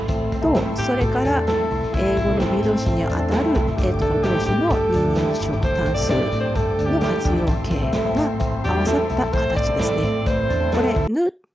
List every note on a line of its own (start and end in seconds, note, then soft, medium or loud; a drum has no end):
0.08 0.35 A1 medium
0.08 0.34 A3 medium
0.08 0.34 C4 medium
0.08 0.34 E4 medium
0.08 0.35 A4 medium
0.08 11.07 A4 medium
0.08 3.75 E5 soft
0.08 3.75 C6 medium
0.08 kick loud
0.08 closed hi-hat medium
0.32 0.52 C4 medium
0.32 kick medium
0.32 closed hi-hat medium
0.41 0.53 C2 medium
0.41 0.60 A3 medium
0.41 0.60 C4 medium
0.41 0.60 E4 medium
0.41 0.60 A4 loud
0.55 0.73 A1 medium
0.55 0.67 A3 medium
0.55 0.67 C4 medium
0.55 0.75 E4 medium
0.55 0.68 E4 medium
0.55 0.68 A4 medium
0.55 snare loud
0.55 closed hi-hat medium
0.65 0.91 A3 medium
0.65 0.92 C4 medium
0.65 0.92 E4 medium
0.65 0.92 A4 medium
0.78 0.96 A2 medium
0.78 0.98 C4 medium
0.78 1.02 G4 medium
0.78 closed hi-hat medium
1.00 1.19 A2 loud
1.00 1.27 A3 medium
1.00 1.26 C4 medium
1.00 1.26 E4 medium
1.00 1.27 F#4 medium
1.00 1.47 A4 loud
1.00 kick medium
1.00 closed hi-hat medium
1.24 1.50 E2 medium
1.24 1.44 D4 medium
1.24 closed hi-hat medium
1.35 1.53 A3 medium
1.35 1.53 C4 medium
1.35 1.53 E4 medium
1.35 1.53 A4 medium
1.47 1.59 A3 medium
1.47 1.60 C4 medium
1.47 1.67 E4 medium
1.47 1.60 E4 medium
1.47 1.95 A4 loud
1.47 1.60 A4 medium
1.47 snare loud
1.47 closed hi-hat medium
1.58 1.84 A3 medium
1.58 1.84 C4 medium
1.58 1.85 E4 medium
1.58 1.84 A4 medium
1.71 1.80 C2 medium
1.71 1.90 E4 medium
1.71 open hi-hat soft
1.83 1.92 A#1 medium
1.83 snare soft
1.93 2.20 A1 loud
1.93 2.19 A3 medium
1.93 2.19 C4 medium
1.93 2.19 E4 medium
1.93 2.40 E4 loud
1.93 2.19 A4 medium
1.93 kick loud
1.93 closed hi-hat medium
2.17 2.36 C4 medium
2.17 kick medium
2.17 closed hi-hat medium
2.28 2.37 C2 medium
2.28 2.46 A3 medium
2.28 2.46 C4 medium
2.28 2.46 E4 medium
2.28 2.46 A4 medium
2.38 2.58 A1 medium
2.38 2.52 A3 loud
2.38 3.55 C4 medium
2.38 2.52 C4 medium
2.38 2.59 E4 medium
2.38 2.52 E4 medium
2.38 2.53 A4 loud
2.38 snare loud
2.38 closed hi-hat medium
2.51 2.77 A3 medium
2.51 2.77 C4 medium
2.51 2.77 E4 medium
2.51 2.77 A4 medium
2.63 2.81 A2 medium
2.63 2.82 C4 medium
2.63 closed hi-hat medium
2.86 3.04 A2 loud
2.86 3.12 A3 medium
2.86 3.12 C4 medium
2.86 3.12 E4 medium
2.86 3.12 A4 medium
2.86 kick medium
2.86 closed hi-hat medium
3.09 3.35 E2 medium
3.09 3.29 D4 medium
3.09 closed hi-hat medium
3.19 3.37 A3 medium
3.19 3.37 C4 medium
3.19 3.37 E4 medium
3.19 3.37 A4 loud
3.31 3.44 A3 medium
3.31 3.44 C4 medium
3.31 3.51 E4 medium
3.31 3.44 E4 loud
3.31 3.45 A4 loud
3.31 snare loud
3.31 closed hi-hat medium
3.42 3.69 A3 medium
3.42 3.69 C4 medium
3.42 3.69 E4 medium
3.42 3.69 A4 medium
3.55 3.65 C2 medium
3.55 3.64 A3 medium
3.55 3.65 C4 medium
3.55 3.75 E4 medium
3.55 3.65 E4 medium
3.55 3.65 A4 medium
3.55 kick medium
3.55 closed hi-hat medium
3.67 3.76 G#1 medium
3.67 snare soft
3.77 4.05 G1 medium
3.77 4.03 A3 medium
3.77 4.03 D4 medium
3.77 4.03 G4 medium
3.77 4.04 A4 loud
3.77 7.44 G5 medium
3.77 7.44 D6 medium
3.77 kick loud
3.77 closed hi-hat medium
4.02 4.21 D4 medium
4.02 4.25 A4 loud
4.02 kick medium
4.02 closed hi-hat medium
4.12 4.22 B1 medium
4.12 4.30 A3 medium
4.12 4.30 D4 medium
4.12 4.30 G4 medium
4.12 4.30 A4 medium
4.24 4.42 A1 medium
4.24 4.36 A3 medium
4.24 4.37 D4 medium
4.24 4.44 E4 medium
4.24 4.46 G4 loud
4.24 4.37 G4 loud
4.24 4.37 A4 medium
4.24 snare loud
4.24 closed hi-hat medium
4.34 4.61 A3 medium
4.34 4.61 D4 medium
4.34 4.61 G4 medium
4.34 4.61 C5 medium
4.34 snare soft
4.46 4.65 A2 medium
4.46 4.67 C4 medium
4.46 4.70 G4 loud
4.46 closed hi-hat medium
4.68 4.88 G2 loud
4.68 4.96 A3 medium
4.68 4.96 D4 medium
4.68 4.96 G4 medium
4.68 5.39 A4 loud
4.68 4.96 A4 medium
4.68 kick medium
4.68 closed hi-hat medium
4.94 5.20 D2 loud
4.94 5.14 D4 medium
4.94 closed hi-hat medium
5.03 5.22 A3 medium
5.03 5.22 D4 medium
5.03 5.22 G4 medium
5.03 5.22 A4 medium
5.16 5.29 A3 medium
5.16 5.29 D4 medium
5.16 5.37 E4 medium
5.16 5.29 G4 medium
5.16 5.30 A4 medium
5.16 snare loud
5.16 closed hi-hat medium
5.26 5.53 A3 medium
5.26 5.53 D4 medium
5.26 5.53 G4 medium
5.26 5.54 A4 medium
5.39 5.49 G1 medium
5.39 5.60 E4 medium
5.39 closed hi-hat medium
5.52 5.61 G#1 medium
5.52 snare soft
5.61 5.89 G1 loud
5.61 5.88 A3 medium
5.61 5.88 D4 medium
5.61 5.88 G4 medium
5.61 5.88 A4 medium
5.61 5.92 C5 loud
5.61 kick loud
5.61 closed hi-hat medium
5.86 6.06 C4 medium
5.86 kick medium
5.86 closed hi-hat medium
5.94 6.07 B1 medium
5.94 6.14 A3 medium
5.94 6.14 D4 medium
5.94 6.14 G4 medium
5.94 6.15 A4 medium
5.94 6.09 D5 medium
6.09 6.27 A1 medium
6.09 6.21 A3 medium
6.09 6.22 D4 medium
6.09 6.29 E4 medium
6.09 6.22 G4 medium
6.09 6.22 A4 medium
6.09 6.39 D5 loud
6.09 snare loud
6.09 closed hi-hat medium
6.18 6.45 A3 medium
6.18 6.46 D4 medium
6.18 6.46 G4 medium
6.18 6.46 A4 medium
6.18 snare soft
6.32 6.50 A2 medium
6.32 6.52 C4 medium
6.32 closed hi-hat medium
6.41 6.58 C5 medium
6.54 6.73 G2 loud
6.54 6.81 A3 medium
6.54 6.81 D4 medium
6.54 6.81 G4 medium
6.54 6.81 A4 medium
6.54 6.88 A4 medium
6.54 kick medium
6.54 closed hi-hat medium
6.78 7.04 D2 medium
6.78 6.98 D4 medium
6.78 closed hi-hat medium
6.86 7.07 A3 medium
6.86 7.07 D4 medium
6.86 7.02 G4 medium
6.86 7.07 G4 medium
6.86 7.07 A4 medium
7.01 7.13 A3 medium
7.01 7.14 D4 medium
7.01 7.21 E4 medium
7.01 7.35 G4 medium
7.01 7.14 G4 loud
7.01 7.15 A4 medium
7.01 snare loud
7.01 closed hi-hat medium
7.12 7.38 A3 medium
7.12 7.39 D4 medium
7.12 7.39 G4 medium
7.12 7.39 A4 medium
7.24 7.34 E2 medium
7.24 7.34 A3 medium
7.24 7.44 D4 medium
7.24 7.35 D4 medium
7.24 7.35 G4 medium
7.24 7.35 A4 medium
7.24 kick loud
7.24 closed hi-hat medium
7.34 7.46 A#1 medium
7.34 7.57 E4 medium
7.34 snare soft
7.46 7.74 A1 loud
7.46 7.73 A3 medium
7.46 7.73 C4 medium
7.46 7.73 E4 medium
7.46 7.74 A4 medium
7.46 11.07 E5 medium
7.46 11.07 C6 medium
7.46 kick loud
7.46 closed hi-hat medium
7.71 7.90 C4 medium
7.71 kick medium
7.71 closed hi-hat medium
7.82 7.92 C2 medium
7.82 8.00 A3 medium
7.82 8.00 C4 medium
7.82 8.00 E4 medium
7.82 8.00 A4 medium
7.93 8.12 A1 loud
7.93 8.06 A3 medium
7.93 8.07 C4 medium
7.93 8.14 E4 medium
7.93 8.07 E4 medium
7.93 8.07 A4 medium
7.93 snare loud
7.93 closed hi-hat medium
8.05 8.32 A3 medium
8.05 8.32 C4 medium
8.05 8.32 E4 medium
8.05 8.32 A4 medium
8.05 snare soft
8.16 8.36 A2 medium
8.16 8.37 C4 medium
8.16 closed hi-hat medium
8.39 8.58 A2 loud
8.39 8.66 A3 medium
8.39 8.66 C4 medium
8.39 8.66 E4 medium
8.39 8.66 C5 loud
8.39 kick medium
8.39 closed hi-hat medium
8.64 8.90 E2 medium
8.64 8.84 D4 medium
8.64 8.88 G4 medium
8.64 closed hi-hat medium
8.74 8.92 A3 medium
8.74 8.92 C4 medium
8.74 8.92 E4 medium
8.74 8.92 F#4 medium
8.86 8.99 A3 medium
8.86 8.99 C4 loud
8.86 9.06 E4 medium
8.86 8.99 E4 loud
8.86 9.35 A4 medium
8.86 8.99 A4 loud
8.86 snare loud
8.86 closed hi-hat medium
8.98 9.24 A3 medium
8.98 9.24 C4 medium
8.98 9.24 E4 medium
8.98 9.24 A4 medium
9.10 9.19 C2 medium
9.10 9.30 E4 medium
9.10 closed hi-hat medium
9.21 9.30 A#1 medium
9.21 snare soft
9.33 9.60 A1 loud
9.33 9.59 A3 medium
9.33 9.59 C4 medium
9.33 9.59 E4 medium
9.33 9.59 A4 medium
9.33 9.56 C5 loud
9.33 kick loud
9.33 closed hi-hat medium
9.56 9.76 C4 medium
9.56 9.78 D5 loud
9.56 kick medium
9.56 closed hi-hat medium
9.67 9.77 C2 medium
9.67 9.85 A3 medium
9.67 9.85 C4 medium
9.67 9.85 E4 medium
9.67 9.85 A4 medium
9.78 9.97 A1 medium
9.78 9.91 A3 medium
9.78 9.91 C4 medium
9.78 9.92 E4 loud
9.78 9.99 E4 medium
9.78 9.92 A4 loud
9.78 10.29 D5 loud
9.78 snare loud
9.78 closed hi-hat medium
9.90 10.17 A3 medium
9.90 10.17 C4 medium
9.90 10.17 E4 medium
9.90 10.17 A4 medium
9.90 snare soft
10.03 10.21 A2 medium
10.03 10.22 C4 medium
10.03 closed hi-hat medium
10.25 10.44 A2 loud
10.25 10.51 A3 medium
10.25 10.52 C4 medium
10.25 10.52 E4 medium
10.25 10.52 B4 medium
10.25 10.75 C5 loud
10.25 kick medium
10.25 closed hi-hat medium
10.49 10.76 E2 medium
10.49 10.68 D4 medium
10.49 closed hi-hat medium
10.60 10.78 A3 medium
10.60 10.78 C4 medium
10.60 10.78 E4 medium
10.60 10.78 A4 medium
10.72 10.84 A3 medium
10.72 10.85 C4 medium
10.72 10.91 E4 medium
10.72 10.85 E4 medium
10.72 11.07 A4 loud
10.72 10.85 A4 loud
10.72 snare loud
10.72 closed hi-hat medium
10.83 11.07 A3 medium
10.83 11.07 C4 medium
10.83 11.07 E4 medium
10.83 11.07 A4 medium
10.95 11.05 D2 medium
10.95 11.05 A3 medium
10.95 11.05 C4 medium
10.95 11.07 E4 medium
10.95 11.05 E4 medium
10.95 11.06 A4 medium
10.95 kick medium
10.95 open hi-hat medium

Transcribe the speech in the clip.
と、それから、英語の B 動詞にあたる A と動詞の二人称単数 の活用形が合わさった形ですね。これ、ぬ